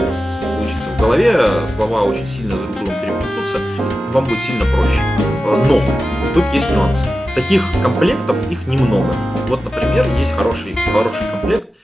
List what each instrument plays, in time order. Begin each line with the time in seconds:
Already playing: tenor saxophone D#4
0.06 upright bass F2, tenor saxophone C4, ride
0.40 upright bass D#2, grand piano G#3 C#4 G4 C5 D#5, hi-hat pedal, ride
0.64 snare, ride
0.75 upright bass C#2, hi-hat pedal, ride
0.80 tenor saxophone C4
0.88 upright bass C2
0.98 upright bass G#1, grand piano F3 A#3 D#4 G#4 C5, kick, ride
1.03 tenor saxophone G#3
1.11 upright bass C2
1.33 muted upright bass stroke
1.46 upright bass G#1, grand piano G3 C4 F4 A#4 C#5, snare, hi-hat pedal, ride
1.68 kick, ride
1.81 upright bass A#1, ride
2.04 grand piano G3 C4 F4 A#4 C#5
2.16 upright bass C2, ride
2.50 upright bass D#2, grand piano F3 A#3 D#4 G#4 C5, hi-hat pedal, ride
2.72 tenor saxophone C4, muted upright bass stroke, ride
2.85 upright bass F2, hi-hat pedal, ride
2.90 tenor saxophone D#4
3.08 grand piano F3 A#3 D#4 G#4 C5, ride
3.20 upright bass G#2, tenor saxophone G4, ride
3.55 upright bass G2, ride
3.78 grand piano F3 A#3 D#4 G#4 C5
3.90 upright bass F2, hi-hat pedal, ride
4.12 ride
4.25 upright bass A#1, tenor saxophone F4, ride
4.37 snare
4.49 snare
4.60 upright bass C2, tenor saxophone A#4, hi-hat pedal, ride
4.82 grand piano F3 A#3 D#4 G#4 C5, snare, ride
4.95 upright bass G#1, tenor saxophone G#4, hi-hat pedal, ride
5.17 grand piano D#3 G#3 C#4 G4 A#4, tenor saxophone C#4, snare, ride
5.30 upright bass A#1
5.52 grand piano G#3 C#4 G4 C5 D#5
5.64 upright bass C2, hi-hat pedal, ride
5.76 snare
5.86 grand piano F3 A#3 D#4 G#4 D#5, snare, ride
5.99 upright bass D#2, tenor saxophone F4, hi-hat pedal, ride
6.11 upright bass C#2, snare
6.21 upright bass A#1, grand piano F3 A#3 D#4 G#4 A#4, snare
6.34 upright bass C#2, tenor saxophone C4 C#4, ride
6.56 snare
6.61 tenor saxophone A#3
6.68 upright bass C2, grand piano G#3 C#4 G4 C5 D#5, hi-hat pedal, ride
6.94 tenor saxophone C4
7.03 upright bass G2, tenor saxophone D#4, hi-hat pedal, ride
7.26 tenor saxophone F4, kick
7.38 upright bass F2, ride
7.73 upright bass G2, grand piano F#3 B3 E4 A4 C#5, hi-hat pedal, ride
7.95 grand piano F3 A#3 D#4 G#4 C5, ride
8.07 upright bass G#2, ride
8.29 grand piano F3 A#3 D#4 G#4 A#4
8.43 upright bass F2, ride
8.69 tenor saxophone C#4
8.77 upright bass C2, grand piano F#3 B3 E4 A4 C#5, hi-hat pedal, ride
8.99 grand piano F3 A#3 D#4 G#4 C5
9.04 tenor saxophone C4
9.12 upright bass G#1, hi-hat pedal, ride
9.34 grand piano F3 A#3 D#4 G#4 C5, snare
9.47 upright bass A#1, ride
9.72 tenor saxophone D#4
9.81 upright bass C2, grand piano F3 A#3 D#4 G#4 C5, hi-hat pedal, ride
10.04 tenor saxophone C#4, ride
10.16 upright bass D#2, hi-hat pedal
10.38 grand piano F3 A#3 D#4 G#4 C5, snare, ride
10.51 upright bass F2, ride
10.74 tenor saxophone F4, kick
10.85 upright bass G2, grand piano F3 A#3 D#4 G#4 C5, hi-hat pedal, ride
11.08 ride
11.13 tenor saxophone D#4
11.20 upright bass G#2, snare, hi-hat pedal, ride
11.43 grand piano G#3 C#4 G4 C5 D#5, muted upright bass stroke, kick
11.55 upright bass F2, ride